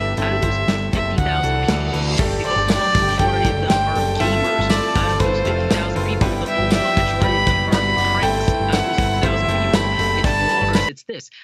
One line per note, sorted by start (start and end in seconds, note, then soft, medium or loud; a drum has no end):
0.00 0.13 G1 medium
0.00 0.18 G2 medium
0.00 0.13 F3 medium
0.00 0.15 G3 medium
0.00 0.15 B3 medium
0.00 0.19 B3 medium
0.00 0.18 E4 medium
0.00 0.18 G4 medium
0.00 1.15 G4 medium
0.00 0.18 A4 loud
0.00 0.19 B4 loud
0.00 0.19 D5 medium
0.00 0.17 E5 medium
0.17 0.38 G1 medium
0.17 0.89 G2 medium
0.17 2.16 E3 medium
0.17 2.16 A3 medium
0.17 1.17 C4 medium
0.17 0.36 C4 medium
0.17 0.36 E4 medium
0.17 0.36 G4 medium
0.17 0.36 A4 medium
0.17 0.90 E5 medium
0.17 closed hi-hat medium
0.42 0.63 G1 medium
0.42 0.61 C4 medium
0.42 0.61 E4 medium
0.42 0.61 G4 medium
0.42 0.61 C5 medium
0.42 kick medium
0.42 closed hi-hat medium
0.67 0.88 G1 medium
0.67 0.86 C4 medium
0.67 0.86 E4 medium
0.67 0.86 G4 medium
0.67 0.86 A4 medium
0.67 snare medium
0.67 closed hi-hat medium
0.93 1.14 F#1 medium
0.93 1.11 C4 medium
0.93 1.12 E4 medium
0.93 1.11 G4 medium
0.93 1.12 A4 medium
0.93 1.17 E5 medium
0.93 kick medium
0.93 closed hi-hat medium
1.17 1.39 D2 loud
1.17 1.90 D3 medium
1.17 2.17 D4 medium
1.17 1.37 D4 medium
1.17 1.37 E4 medium
1.17 2.17 F#4 medium
1.17 1.37 F#4 medium
1.17 1.37 A4 medium
1.17 1.90 F#5 medium
1.17 kick medium
1.17 closed hi-hat medium
1.17 reverse cymbal medium
1.43 1.64 C2 medium
1.43 1.62 D4 medium
1.43 1.62 E4 medium
1.43 1.62 F#4 medium
1.43 1.62 A4 loud
1.43 closed hi-hat medium
1.68 1.89 D2 medium
1.68 1.87 D4 medium
1.68 1.87 E4 medium
1.68 1.87 F#4 medium
1.68 1.87 A4 medium
1.68 snare loud
1.68 closed hi-hat medium
1.93 2.14 D2 medium
1.93 2.12 D4 medium
1.93 2.12 E4 medium
1.93 2.12 F#4 medium
1.93 2.12 B4 medium
1.93 closed hi-hat medium
2.19 2.40 G1 loud
2.19 2.91 G2 medium
2.19 4.18 D3 medium
2.19 2.37 G3 loud
2.19 4.18 G3 medium
2.19 2.38 A3 loud
2.19 6.17 A3 medium
2.19 2.38 D4 loud
2.19 2.38 G4 loud
2.19 4.16 G4 medium
2.19 4.18 G4 medium
2.19 2.38 A4 loud
2.19 4.16 G5 loud
2.19 kick loud
2.19 crash loud
2.19 impact medium
2.44 2.63 G3 medium
2.44 2.62 A3 medium
2.44 2.63 D4 medium
2.44 2.63 G4 medium
2.44 2.63 C5 medium
2.44 2.68 D5 medium
2.44 hi-hat pedal medium
2.44 open hi-hat medium
2.56 2.77 G1 medium
2.68 2.88 G3 medium
2.68 2.88 A3 medium
2.68 2.88 D4 medium
2.68 2.88 G4 medium
2.68 2.88 A4 medium
2.68 3.16 D5 loud
2.68 snare loud
2.68 hi-hat pedal medium
2.68 open hi-hat medium
2.68 tambourine medium
2.94 3.15 G1 loud
2.94 3.13 G3 medium
2.94 3.13 A3 medium
2.94 3.13 D4 medium
2.94 3.13 G4 medium
2.94 3.13 A4 medium
2.94 kick loud
2.94 hi-hat pedal medium
2.94 open hi-hat medium
3.07 snare soft
3.19 3.40 G1 loud
3.19 3.38 G3 loud
3.19 3.38 A3 medium
3.19 3.38 D4 medium
3.19 3.38 G4 medium
3.19 3.38 A4 loud
3.19 3.66 G5 loud
3.19 kick medium
3.19 hi-hat pedal medium
3.19 open hi-hat medium
3.45 3.65 F#1 medium
3.45 3.64 G3 medium
3.45 3.64 A3 medium
3.45 3.64 D4 medium
3.45 3.64 G4 medium
3.45 3.64 A4 medium
3.45 kick medium
3.45 hi-hat pedal medium
3.45 open hi-hat medium
3.70 3.91 G1 medium
3.70 3.88 G3 medium
3.70 3.89 A3 medium
3.70 3.89 D4 medium
3.70 3.89 G4 medium
3.70 3.89 C5 medium
3.70 4.22 G5 loud
3.70 snare loud
3.70 hi-hat pedal medium
3.70 open hi-hat medium
3.70 tambourine medium
3.95 4.16 F#1 medium
3.95 4.14 G3 medium
3.95 4.14 A3 medium
3.95 4.14 D4 medium
3.95 4.14 G4 medium
3.95 4.14 A4 medium
3.95 hi-hat pedal medium
3.95 open hi-hat medium
4.20 4.41 G1 loud
4.20 4.92 G2 medium
4.20 10.20 C3 medium
4.20 4.39 A3 loud
4.20 6.19 C4 medium
4.20 4.39 C4 medium
4.20 4.39 E4 medium
4.20 6.19 F4 medium
4.20 4.39 F4 medium
4.20 5.43 A4 loud
4.20 4.39 A4 loud
4.20 4.71 E5 medium
4.20 5.43 A5 loud
4.20 hi-hat pedal medium
4.20 open hi-hat medium
4.44 4.64 A3 medium
4.44 4.64 C4 medium
4.44 4.64 E4 medium
4.44 4.64 F4 medium
4.44 4.64 A4 medium
4.44 hi-hat pedal medium
4.44 open hi-hat medium
4.59 4.79 G1 medium
4.69 4.89 A3 medium
4.69 4.89 C4 medium
4.69 4.89 E4 medium
4.69 4.89 F4 medium
4.69 4.89 A4 medium
4.69 5.20 D5 medium
4.69 snare loud
4.69 hi-hat pedal medium
4.69 open hi-hat medium
4.69 tambourine medium
4.95 5.16 G1 medium
4.95 5.14 A3 medium
4.95 5.14 C4 medium
4.95 5.14 E4 medium
4.95 5.14 F4 medium
4.95 5.14 A4 medium
4.95 kick loud
4.95 hi-hat pedal medium
4.95 open hi-hat medium
5.08 snare soft
5.19 5.41 G1 loud
5.19 5.39 A3 loud
5.19 5.39 C4 medium
5.19 5.39 E4 medium
5.19 5.39 F4 medium
5.19 5.39 B4 loud
5.19 5.92 C5 medium
5.19 kick medium
5.19 hi-hat pedal medium
5.19 open hi-hat medium
5.45 5.66 F1 medium
5.45 5.64 A3 medium
5.45 5.64 C4 medium
5.45 5.64 E4 medium
5.45 5.64 F4 medium
5.45 6.20 F4 medium
5.45 5.64 A4 loud
5.45 6.20 F5 medium
5.45 hi-hat pedal medium
5.45 open hi-hat medium
5.70 5.92 G1 loud
5.70 5.89 A3 medium
5.70 5.89 C4 medium
5.70 5.89 E4 medium
5.70 5.89 F4 medium
5.70 5.89 A4 medium
5.70 snare loud
5.70 hi-hat pedal medium
5.70 open hi-hat medium
5.70 tambourine medium
5.95 6.17 F#1 loud
5.95 6.14 A3 medium
5.95 6.15 C4 medium
5.95 6.14 E4 medium
5.95 6.15 F4 medium
5.95 6.15 B4 loud
5.95 hi-hat pedal medium
5.95 open hi-hat medium
6.21 6.42 G1 loud
6.21 6.93 G2 medium
6.21 6.40 G3 loud
6.21 8.21 G3 medium
6.21 6.40 B3 loud
6.21 8.21 B3 medium
6.21 6.40 E4 loud
6.21 10.89 E4 medium
6.21 7.69 G4 loud
6.21 6.40 G4 loud
6.21 6.40 B4 loud
6.21 7.69 G5 loud
6.21 kick loud
6.21 hi-hat pedal medium
6.21 open hi-hat medium
6.45 6.64 G3 medium
6.45 6.64 B3 medium
6.45 6.65 E4 medium
6.45 6.65 G4 medium
6.45 6.65 B4 medium
6.45 6.71 E5 medium
6.45 hi-hat pedal medium
6.45 open hi-hat medium
6.58 6.79 G1 medium
6.71 6.90 G3 medium
6.71 6.90 B3 medium
6.71 6.90 E4 medium
6.71 6.90 G4 medium
6.71 6.90 D5 medium
6.71 7.19 E5 loud
6.71 snare loud
6.71 hi-hat pedal medium
6.71 open hi-hat medium
6.71 tambourine medium
6.97 7.18 G1 medium
6.97 7.15 G3 medium
6.97 7.15 B3 medium
6.97 7.16 E4 medium
6.97 7.16 G4 medium
6.97 7.16 B4 medium
6.97 kick loud
6.97 hi-hat pedal medium
6.97 open hi-hat medium
7.21 7.42 G1 loud
7.21 7.40 G3 loud
7.21 7.40 B3 medium
7.21 7.40 E4 medium
7.21 7.40 G4 loud
7.21 7.40 B4 loud
7.21 7.69 B5 loud
7.21 kick medium
7.21 hi-hat pedal medium
7.21 open hi-hat medium
7.47 7.68 F#1 medium
7.47 7.66 G3 medium
7.47 7.65 B3 medium
7.47 7.66 E4 medium
7.47 7.66 G4 medium
7.47 7.66 B4 medium
7.47 kick loud
7.47 hi-hat pedal medium
7.47 open hi-hat medium
7.71 7.93 G1 loud
7.71 7.91 G3 medium
7.71 7.90 B3 medium
7.71 7.91 E4 medium
7.71 8.21 F#4 medium
7.71 7.91 G4 medium
7.71 7.91 D5 medium
7.71 8.21 F#5 medium
7.71 8.25 B5 loud
7.71 snare loud
7.71 hi-hat pedal medium
7.71 open hi-hat medium
7.71 tambourine medium
7.96 8.18 F#1 medium
7.96 8.16 G3 medium
7.96 8.16 B3 medium
7.96 8.16 E4 medium
7.96 8.16 G4 medium
7.96 8.16 D5 medium
7.96 hi-hat pedal medium
7.96 open hi-hat medium
8.22 8.43 G1 loud
8.22 8.94 G2 medium
8.22 8.41 A3 loud
8.22 10.89 A3 medium
8.22 8.41 C4 medium
8.22 10.22 C4 medium
8.22 9.46 E4 medium
8.22 8.41 E4 medium
8.22 8.41 G4 medium
8.22 8.41 A4 loud
8.22 9.45 E5 loud
8.22 8.76 G5 loud
8.22 hi-hat pedal medium
8.22 open hi-hat medium
8.47 8.66 A3 medium
8.47 8.66 C4 medium
8.47 8.66 E4 medium
8.47 8.66 G4 medium
8.47 8.66 B4 medium
8.47 kick medium
8.47 hi-hat pedal medium
8.47 open hi-hat medium
8.60 8.81 G1 medium
8.72 8.91 A3 medium
8.72 8.91 C4 medium
8.72 8.92 E4 medium
8.72 8.91 G4 medium
8.72 8.92 A4 medium
8.72 9.26 F#5 medium
8.72 snare loud
8.72 hi-hat pedal medium
8.72 open hi-hat medium
8.72 tambourine medium
8.97 9.19 G1 medium
8.97 9.16 A3 medium
8.97 9.16 C4 medium
8.97 9.16 E4 medium
8.97 9.17 G4 medium
8.97 9.17 B4 medium
8.97 kick loud
8.97 hi-hat pedal medium
8.97 open hi-hat medium
9.22 9.44 G1 loud
9.22 9.41 A3 medium
9.22 9.42 C4 medium
9.22 9.42 E4 loud
9.22 9.42 G4 loud
9.22 9.42 C5 loud
9.22 9.76 E5 medium
9.22 kick medium
9.22 hi-hat pedal medium
9.22 open hi-hat medium
9.48 9.69 F#1 medium
9.48 9.67 A3 medium
9.48 9.67 C4 medium
9.48 9.67 E4 medium
9.48 9.67 G4 medium
9.48 10.23 G4 medium
9.48 9.67 A4 medium
9.48 10.22 G5 medium
9.48 hi-hat pedal medium
9.48 open hi-hat medium
9.73 9.94 G1 medium
9.73 9.92 A3 medium
9.73 9.93 C4 medium
9.73 9.93 E4 medium
9.73 9.93 G4 medium
9.73 9.93 A4 medium
9.73 10.24 B5 medium
9.73 snare loud
9.73 hi-hat pedal medium
9.73 open hi-hat medium
9.73 tambourine medium
9.99 10.19 F#1 medium
9.99 10.18 A3 medium
9.99 10.18 C4 medium
9.99 10.18 E4 medium
9.99 10.18 G4 medium
9.99 10.18 A4 medium
9.99 hi-hat pedal medium
9.99 open hi-hat medium
10.23 10.45 G1 loud
10.23 10.89 G2 medium
10.23 10.89 D3 medium
10.23 10.89 G3 medium
10.23 10.43 G3 medium
10.23 10.43 A3 medium
10.23 10.43 D4 loud
10.23 10.43 G4 loud
10.23 10.43 A4 loud
10.23 10.89 B4 medium
10.23 10.71 A5 loud
10.23 10.89 B5 loud
10.23 kick loud
10.23 hi-hat pedal medium
10.23 open hi-hat medium
10.49 10.68 G3 medium
10.49 10.68 A3 medium
10.49 10.68 D4 medium
10.49 10.68 G4 medium
10.49 10.68 A4 medium
10.49 hi-hat pedal medium
10.49 open hi-hat medium
10.61 10.82 G1 medium
10.73 10.89 G3 medium
10.73 10.89 A3 medium
10.73 10.89 D4 medium
10.73 10.89 G4 medium
10.73 10.89 C5 medium
10.73 10.89 B5 loud
10.73 snare loud
10.73 hi-hat pedal medium
10.73 open hi-hat medium
10.73 tambourine medium